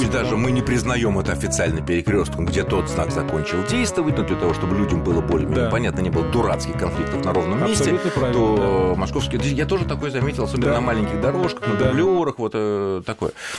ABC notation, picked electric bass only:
X:1
M:5/4
L:1/8
Q:1/4=147
K:C#m
V:1 name="Picked electric bass" clef=bass
C,, G,,,2 C,,2 C,,3 C,, z | C,,3 C,,2 C, z2 E,, z | C,, G,,,2 C,,2 C,,2 E,, D,, C,, | C,,3 C,,2 C, z2 G,, z |
C,, B,,,2 C,,2 C,,3 C,, z | C,,3 C,,2 C, z2 G,, z |]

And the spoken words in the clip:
Пусть даже мы не признаем это официально перекрестком, где тот знак закончил действовать, но для того, чтобы людям было более-менее да. понятно, не было дурацких конфликтов на ровном месте, Абсолютно то да. московский... Я тоже такое заметил, особенно да. на маленьких дорожках, на да. дублерах, вот э, такое.